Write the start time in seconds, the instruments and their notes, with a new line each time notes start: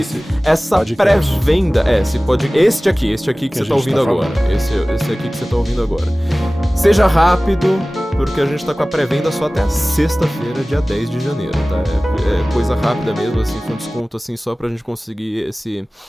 Already playing: tine electric piano E3 G#3 C#4 D#4
0.12 snare, open hi-hat, shaker
0.30 kick, shaker
0.44 open hi-hat, shaker
0.63 shaker
0.77 open hi-hat, low conga, shaker
0.96 shaker
1.07 sub bass C#2, tine electric piano E3 G#3 C#4, snare, open hi-hat, shaker
1.12 tine electric piano D#4
1.27 shaker
1.42 sub bass C#2, kick, open hi-hat, shaker
1.61 shaker
1.70 tine electric piano E3 G#3, kick, open hi-hat
1.74 sub bass C#2, tine electric piano C#4, shaker
1.79 tine electric piano D#4
1.93 snare, shaker
2.07 open hi-hat, shaker
2.26 shaker
2.39 snare, open hi-hat, shaker
2.59 snare, shaker
2.72 open hi-hat, shaker
2.91 kick, shaker
3.71 snare
3.89 snare
4.00 tine electric piano E3 G#3 C#4
4.05 tine electric piano E4
4.22 snare
4.34 sub bass A#1, tine electric piano A#3 C#4, ambient pad F4 C#5 F5 C#6, felt piano C#5, kick, open hi-hat
4.40 tine electric piano F4
4.54 snare
4.68 open hi-hat
4.88 felt piano C#5
5.00 snare, open hi-hat
5.19 snare
5.33 snare, open hi-hat
5.51 kick
5.65 sub bass F1, open hi-hat
5.98 sub bass D#2, open hi-hat
6.29 tine electric piano F3 A#3 C#4, snare, open hi-hat
6.34 tine electric piano F4
6.63 kick, open hi-hat
6.83 felt piano C#5
6.92 sub bass A#1, tine electric piano F3 A#3, kick, open hi-hat
6.98 tine electric piano C#4 F4
7.15 snare
7.29 felt piano A#4, open hi-hat
7.61 felt piano A#4, snare, open hi-hat
7.81 snare
7.94 felt piano A4, open hi-hat
8.12 kick
8.27 open hi-hat
8.46 snare
8.59 open hi-hat
8.79 felt piano C#5
8.91 open hi-hat
9.11 felt piano C#5, snare
9.23 tine electric piano F3 A#3 C#4, snare, open hi-hat
9.27 tine electric piano F4
9.52 tine electric piano E3 G#3
9.57 sub bass C#2, ambient pad E3 D#5 G#5, tine electric piano C#4, felt piano B4, kick, open hi-hat
9.62 tine electric piano D#4
9.76 snare
9.89 open hi-hat
10.09 felt piano B4
10.22 snare, open hi-hat
10.42 snare
10.55 snare, open hi-hat
10.73 kick
10.87 open hi-hat
11.20 open hi-hat
11.51 sub bass C#2, tine electric piano E3 G#3 C#4, snare, open hi-hat
11.56 tine electric piano D#4
11.85 sub bass C#2, kick, open hi-hat
12.04 felt piano B4
12.14 sub bass C#2, tine electric piano E3 G#3, kick, open hi-hat
12.20 tine electric piano C#4 D#4
12.37 snare
12.51 felt piano G#4, open hi-hat
12.83 felt piano G#4, snare, open hi-hat
13.03 snare
13.16 felt piano F#4, open hi-hat
13.34 kick
13.48 open hi-hat
13.68 snare
13.81 open hi-hat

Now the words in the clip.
esse, essa pré-venda, é, esse pode, este aqui, este aqui é que, que, você tá ouvindo tá agora, falando, né? esse, esse aqui que você tá ouvindo agora. Seja rápido, porque a gente tá com a pré-venda só até a sexta-feira, dia 10 de janeiro, tá? É, é, coisa rápida mesmo, assim, foi um desconto, assim, só pra gente conseguir esse,